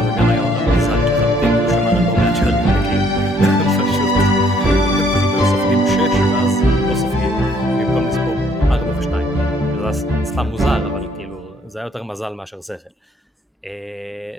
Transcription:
Already playing: D3 F3 G3 D4 F4 D5 G5
0.19 A#1 A#2 F3 A#3 D4 F4 F5
0.44 A#2
0.56 E3 E5
0.68 A#1 A#2 D3 A#3 D4 F4 D5, taiko
0.93 A#1 A#2 D4 F4
1.18 A#1 A#2 D4 F4
1.42 A#1 A#2 A#3 D4 F4
1.67 A#1 F3 A#3 D4 F4 F5
1.92 A#1 A#2 D4 F4, taiko high
2.17 A#1 A#2 F3 A#3 D4 F4 F5, taiko low-mid
2.42 A#2, taiko low
2.66 G1 G2 G3 D4 G4 D5 G5, taiko
2.91 G1 G2 B3 D4 G4
3.15 G1 G2 B3 D4 G4
3.40 G1 G2 G3 A3 D4 G4 A5
3.65 G1 G3 B3 D4 G4 B5
3.90 G1 G2 B3 D4 G4
4.15 G1 G2 G3 D4 G4
4.40 G2
4.65 G1 G2 G3 D4 G4 D6, taiko
4.90 G1 G2 B3 D4 G4
5.15 G1 G2 B3 D4 G4
5.39 G1 G2 G3 C4 D4 G4 C6
5.64 G1 G3 B3 D4 G4 B5
5.89 G1 G2 B3 D4 G4
6.14 G1 G2 G3 D4 G4
6.39 G2
6.62 C2 C3 G3 E4 G4 C5 G5, taiko
6.88 C2 E3 E4 G4
7.12 C2 E3 A3 E4 G4 A5
7.37 C2 C3 E4 G4
7.62 C2 C3 G3 E4 G4 G5
7.87 C2 E3 E4 G4
8.12 C2 C3 E4 G4
8.36 C2 E3 E5
8.61 D2 D3 F3 A3 D4 F4 A4 D5, taiko
8.86 D2 F3 D4 F4
9.11 D2 F3 D4 F4
9.35 D2 D3 D4 F4
9.61 D2 D3 A3 D4 F4
9.85 D2 F3 D4 F4
10.10 D2 D3 D4 F4
10.34 D2
10.59 D2 D3 F3 A3 D4 F4 A4 D5, taiko

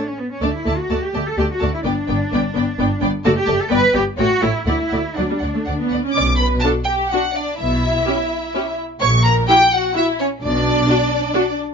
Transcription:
0.06 C#4
0.18 B3
0.30 C#4
0.41 D2 A3 D4 D5 A5
0.54 E4
0.65 D2 A3 D5 A5
0.78 F#4
0.90 D2 A3 D5 A5
1.02 G4
1.14 D2 A3 D5 A5
1.26 A4
1.38 D2 A3 G4 D5 A5
1.51 F#4
1.61 D2 A3 D5 A5
1.74 E4
1.84 G1 B3 D4 D5 G5
2.07 G1 B3 D5 G5
2.31 G1 B3 D5 G5
2.55 G1 B3 D5 G5
2.78 G1 B3 D5 G5
3.01 G1 B3 D5 G5
3.25 F#1 A3 F#4 D5 A5
3.36 G4
3.46 F#1 A3 D5 A5
3.60 A4
3.69 G1 B3 B4 D5 G5
3.92 G1 B3 G4 D5 G5
4.17 A1 A3 F#4 C#5 G5
4.41 A1 A3 E4 C#5 G5
4.66 D2 A3 E4 D5 F#5
4.89 D2 A3 D5 F#5
5.14 D2 F#3 D4 F#5
5.18 D5
5.29 G3
5.38 D2 D5 F#5
5.55 A3
5.65 D2 D5 F#5
5.80 B3
5.89 D2 D5 F#5
6.05 C#4
6.11 D6
6.16 B1 B2 D5
6.37 B4 B5
6.60 A5
6.64 D4 F#4 A4
6.84 G5
6.89 G4
7.08 F#5
7.13 D4 F#4
7.35 D4 D5
7.57 B1 B2 E4 E5
8.06 C#4 G4
8.54 C#4 G4
9.00 A#1 A#2 C#5 C#6
9.24 A#4 A#5
9.47 E4 F#4 G4 G5
9.73 F#4 F#5
9.95 E4 F#4 E5
10.19 C#4 C#5
10.42 B1 B2 D4 D5
10.88 D4 F#4
11.34 D4 F#4

